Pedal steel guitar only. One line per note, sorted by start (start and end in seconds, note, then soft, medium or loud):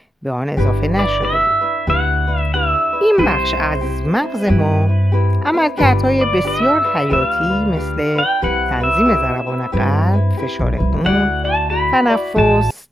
0.99 1.24 D5 medium
1.25 1.89 E5 medium
1.90 2.40 F#5 loud
2.40 2.53 E5 loud
2.54 3.15 E5 medium
3.19 4.41 C5 medium
4.41 5.11 B4 medium
6.21 6.47 D5 medium
6.48 7.13 E5 medium
7.13 7.24 E5 medium
7.24 8.18 F5 medium
8.18 8.44 G5 medium
8.44 8.83 F#5 loud
8.83 9.70 E5 medium
11.06 11.45 F#5 loud
11.45 11.70 A5 medium
11.70 12.31 B5 medium
12.38 12.71 A5 medium